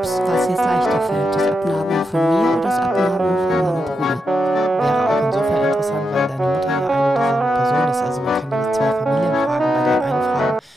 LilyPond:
<<
  \new Staff \with { instrumentName = "Bassoon" } { \time 2/4 \key b \minor \tempo 4 = 113 fis4 b8 a8 | g4. r8 | e4 b8 g8 | fis4. r8 |
fis4 b8 a8 | gis4. r8 | fis4 cis'8 ais8 | b4. r8 |
a4 cis'8. d'16 | dis'8. cis'16 b8 a8 | }
  \new Staff \with { instrumentName = "Accordion" } { \clef bass \time 2/4 \key b \minor << { r8 <fis b d'>8 r8 <fis b d'>8 | r8 <g b d'>8 r8 <g b d'>8 | r8 <g b e'>8 r8 <g b e'>8 | r8 <fis ais cis'>8 r8 <fis ais cis'>8 |
r8 <fis a d'>8 r8 <fis a d'>8 | r8 <eis gis cis'>8 r8 <eis gis cis'>8 | r8 <fis ais cis'>8 r8 <fis ais cis'>8 | r8 <fis b d'>8 r8 <fis b d'>8 |
r8 <e a cis'>8 r8 <e a cis'>8 | r8 <dis fis b>8 r8 <dis fis b>8 | } \\ { b,4 fis,4 | g,4 g,4 | e4 b,4 | fis,4 cis4 |
d4 a,4 | cis4 gis,4 | fis,4 cis4 | b,4 fis,4 |
a,4 a,4 | b,4 fis,4 | } >> }
>>